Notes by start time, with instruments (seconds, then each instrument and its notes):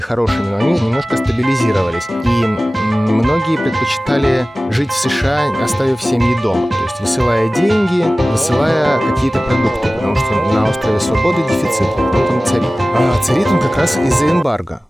0.27 nylon-string guitar G3 C4, clean electric guitar E5, muted nylon-string guitar stroke, kick, closed hi-hat, low agogo, shekere
0.35 shekere
0.43 closed hi-hat
0.60 nylon-string guitar G3 C4 E4, clean electric guitar D5, closed hi-hat, low agogo
0.75 snare, closed hi-hat, shekere
0.91 clean electric guitar E5, closed hi-hat, low agogo
1.08 nylon-string guitar G3 C4 E4, clean electric guitar E5, snare, closed hi-hat, low agogo
1.24 kick, closed hi-hat, shekere
1.42 clean electric guitar C5, closed hi-hat, low agogo
1.58 nylon-string guitar G3 C4 E4, clean electric guitar C5, closed hi-hat
1.68 shekere
1.74 snare, closed hi-hat, low agogo, shekere
1.84 shekere
1.92 clean electric guitar E5, closed hi-hat, low agogo
2.08 nylon-string guitar G3 C4 E4, closed hi-hat
2.24 clean electric guitar C5, kick, closed hi-hat, low agogo, shekere
2.35 shekere
2.42 clean electric guitar E5, closed hi-hat
2.57 nylon-string guitar G3 C4 E4, closed hi-hat, low agogo
2.74 clean electric guitar C5, snare, closed hi-hat, shekere
2.90 clean electric guitar D5, closed hi-hat, low agogo
3.06 nylon-string guitar G3 C4 E4, closed hi-hat, low agogo
3.22 clean electric guitar C5, kick, closed hi-hat, shekere
3.39 closed hi-hat, low agogo
3.56 nylon-string guitar G3 C4, clean electric guitar B4, closed hi-hat
3.60 nylon-string guitar E4
3.66 shekere
3.72 clean electric guitar C5, snare, closed hi-hat, low agogo, shekere
3.84 shekere
3.89 closed hi-hat, low agogo
4.06 nylon-string guitar G3 C4 E4, clean electric guitar A4, closed hi-hat
4.22 nylon-string guitar G3 C4 F4, clean electric guitar E5, kick, closed hi-hat, low agogo, shekere
4.33 shekere
4.39 closed hi-hat
4.55 nylon-string guitar G3 C4 F4, muted clean electric guitar stroke, closed hi-hat, low agogo
4.72 snare, closed hi-hat, shekere
4.88 clean electric guitar C5, closed hi-hat, low agogo
5.03 nylon-string guitar G3 C4 F4, clean electric guitar D5, closed hi-hat, low agogo
5.21 kick, closed hi-hat, shekere
5.37 clean electric guitar C5, closed hi-hat, low agogo
5.53 nylon-string guitar G3 C4 F4, clean electric guitar C5, closed hi-hat
5.66 snare, closed hi-hat, shekere
5.72 low agogo, shekere
5.82 shekere
5.87 closed hi-hat, low agogo
6.02 nylon-string guitar G3 C4 F4, closed hi-hat
6.20 clean electric guitar C5, kick, closed hi-hat, low agogo, shekere
6.31 shekere
6.37 clean electric guitar D5, closed hi-hat, shekere
6.52 nylon-string guitar G3 C4 F4, closed hi-hat, low agogo
6.56 shekere
6.70 clean electric guitar C5, snare, closed hi-hat, shekere
6.87 clean electric guitar D5, closed hi-hat, low agogo, shekere
6.96 shekere
7.02 nylon-string guitar G3 C4 F4, closed hi-hat, low agogo
7.20 clean electric guitar C5, kick, closed hi-hat, shekere
7.36 closed hi-hat, low agogo
7.53 nylon-string guitar G3 C4 F4, clean electric guitar B4, closed hi-hat
7.69 clean electric guitar F5, snare, closed hi-hat, low agogo, shekere
7.86 closed hi-hat, low agogo, shekere
7.96 shekere
8.02 nylon-string guitar G3 C4 F4, clean electric guitar A4, closed hi-hat
8.18 bassoon C3, nylon-string guitar G3 C4 E4, clean electric guitar G4, kick, crash, high conga, low agogo, shekere
8.27 low conga, shekere
8.35 closed hi-hat, low conga
8.44 bassoon E3, shekere
8.51 nylon-string guitar G3 C4 E4, clean electric guitar D5, closed hi-hat, low agogo, shekere
8.59 low conga
8.67 bassoon C3, snare, closed hi-hat, high conga, low conga
8.84 bassoon C3, clean electric guitar C5, closed hi-hat, low conga, low agogo
8.99 nylon-string guitar G3 C4 E4, clean electric guitar C5, closed hi-hat, low conga, low agogo
9.10 bassoon C3, low conga
9.17 kick, closed hi-hat, high conga, shekere
9.33 bassoon C3, clean electric guitar E5, closed hi-hat, low conga, low agogo, shekere
9.43 shekere
9.49 bassoon C3, nylon-string guitar G3 C4 E4, clean electric guitar C5, closed hi-hat, shekere
9.59 low conga
9.65 snare, closed hi-hat, high conga, low agogo
9.76 bassoon A2, shekere
9.82 clean electric guitar B4, closed hi-hat, low conga, low agogo, shekere
9.99 bassoon C3, nylon-string guitar G3 C4 E4, closed hi-hat
10.08 low conga
10.15 bassoon C3, clean electric guitar C5, kick, closed hi-hat, high conga, low agogo, shekere
10.25 low conga, shekere
10.32 clean electric guitar C5, closed hi-hat, low conga
10.42 bassoon E3, shekere
10.48 nylon-string guitar C4, muted nylon-string guitar stroke, closed hi-hat, low agogo, shekere
10.52 nylon-string guitar E4
10.58 low conga
10.65 bassoon C3, clean electric guitar G5, snare, closed hi-hat, high conga, low conga
10.82 bassoon C3, clean electric guitar D5, closed hi-hat, low conga, low agogo, shekere
10.98 nylon-string guitar G3 C4 E4, closed hi-hat, low conga, low agogo
11.06 bassoon C3, low conga
11.13 clean electric guitar C5, kick, closed hi-hat, high conga, shekere
11.30 bassoon C3, closed hi-hat, low conga, low agogo, shekere
11.42 shekere
11.48 bassoon C3, nylon-string guitar G3 C4 E4, clean electric guitar D5, closed hi-hat, shekere
11.55 low conga
11.64 clean electric guitar C5, snare, closed hi-hat, high conga, low agogo
11.72 bassoon A2, shekere
11.80 closed hi-hat, low conga, low agogo, shekere
11.97 bassoon F#2, nylon-string guitar G3 C4 E4, clean electric guitar C5, kick, closed hi-hat
12.05 low conga
12.12 bassoon F2, nylon-string guitar G3 C4 F4, tonewheel organ C4 F4 G4, clean electric guitar C5, kick, closed hi-hat, high conga, low agogo, shekere
12.22 low conga, shekere
12.29 closed hi-hat, low conga
12.39 bassoon G2, shekere
12.44 nylon-string guitar G3 C4 F4, clean electric guitar D5, closed hi-hat, shekere
12.48 low agogo
12.54 low conga
12.61 bassoon F2, snare, closed hi-hat, high conga, low conga
12.78 bassoon F3, clean electric guitar C5, closed hi-hat, low conga, low agogo, shekere
12.95 nylon-string guitar G3 C4 F4, clean electric guitar C5, closed hi-hat, low conga, low agogo
13.04 bassoon F2, low conga
13.11 kick, closed hi-hat, high conga, shekere
13.28 bassoon F2, clean electric guitar D5, closed hi-hat, low conga, low agogo
13.37 shekere
13.43 bassoon F2, nylon-string guitar G3 C4 F4, clean electric guitar C5, closed hi-hat, shekere
13.52 low conga
13.61 snare, closed hi-hat, high conga, low agogo
13.70 bassoon D2, shekere
13.76 clean electric guitar B4, closed hi-hat, low conga, low agogo, shekere
13.93 bassoon F2, nylon-string guitar G3 C4 F4, closed hi-hat
14.03 low conga
14.10 bassoon F2, tonewheel organ E4, clean electric guitar C5, kick, closed hi-hat, high conga, low agogo, shekere
14.27 clean electric guitar C5, closed hi-hat, low conga
14.36 bassoon G2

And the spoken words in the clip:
хорошими, но они немножко стабилизировались. И многие предпочитали жить жить в США, оставив семьи дома. То есть высылая деньги, высылая какие-то продукты, потому что на острове Свободы дефицит, он там царит. А царит он как раз из-за эмбарго.